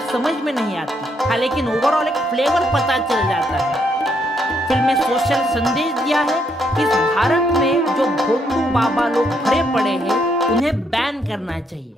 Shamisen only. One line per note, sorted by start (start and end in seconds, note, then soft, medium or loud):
0.08 0.22 D3 medium
0.08 0.22 A3 medium
0.24 0.50 D3 medium
0.24 0.51 A3 medium
0.57 0.82 D3 medium
0.57 0.83 A3 loud
0.88 1.01 D3 medium
0.88 1.02 A3 medium
1.03 1.17 D3 medium
1.03 1.18 A3 medium
1.19 1.45 F3 medium
1.19 1.46 C4 medium
1.51 1.77 F3 medium
1.51 1.78 C4 medium
1.82 2.09 F3 medium
1.82 2.09 C4 medium
2.15 2.41 F3 medium
2.15 2.41 C4 medium
2.46 2.59 F3 medium
2.46 2.60 C4 loud
2.62 2.75 F3 medium
2.62 2.76 C4 medium
2.78 3.04 F3 medium
2.78 3.04 C4 medium
3.10 3.36 F3 medium
3.10 3.37 C4 medium
3.42 3.55 F3 medium
3.42 3.56 C4 medium
3.58 3.71 F3 medium
3.58 3.72 C4 medium
3.74 4.00 C3 medium
3.74 4.00 G3 medium
4.06 4.32 C3 medium
4.06 4.32 G3 medium
4.38 4.63 C3 medium
4.38 4.64 G3 medium
4.70 4.95 C3 medium
4.70 4.96 G3 medium
5.01 5.14 F3 medium
5.01 5.15 C4 loud
5.17 5.30 F3 medium
5.17 5.31 C4 medium
5.33 5.58 F3 medium
5.33 5.59 C4 medium
5.65 5.90 F3 medium
5.65 5.91 C4 medium
5.96 6.09 F3 medium
5.96 6.10 C4 medium
6.12 6.25 F3 medium
6.12 6.26 C4 medium
6.28 6.54 F3 medium
6.28 6.54 C4 medium
6.60 6.73 F3 medium
6.60 6.73 C4 medium
6.75 6.88 F3 medium
6.75 6.89 C4 medium
6.91 7.17 F3 medium
6.91 7.18 C4 medium
7.22 7.48 F3 medium
7.22 7.49 C4 medium
7.54 7.80 F3 medium
7.54 7.81 C4 loud
7.86 7.99 F3 medium
7.86 8.00 C4 medium
8.02 8.15 F3 medium
8.02 8.16 C4 medium
8.18 8.44 F3 medium
8.18 8.45 C4 loud
8.50 8.76 F3 medium
8.50 8.76 C4 medium
8.82 9.08 F3 medium
8.82 9.09 C4 medium
9.14 9.27 F3 medium
9.14 9.28 C4 medium
9.30 9.43 F3 soft
9.30 9.44 C4 medium
9.45 9.71 F3 medium
9.45 9.72 C4 medium
9.78 10.03 F3 medium
9.78 10.04 C4 medium
10.09 10.35 F3 medium
10.09 10.35 C4 loud
10.41 10.54 F3 medium
10.41 10.54 C4 medium
10.56 10.60 F3 medium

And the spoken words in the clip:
समझ में नहीं आती है। हाँ लेकिन ओवरऑल एक फ्लेवर पता चल जाता है। फ़िल्म में सोशल संदेश दिया है कि इस भारत में जो भोंदू बाबा लोग भरे पड़े हैं, उन्हें बैन करना चाहिए।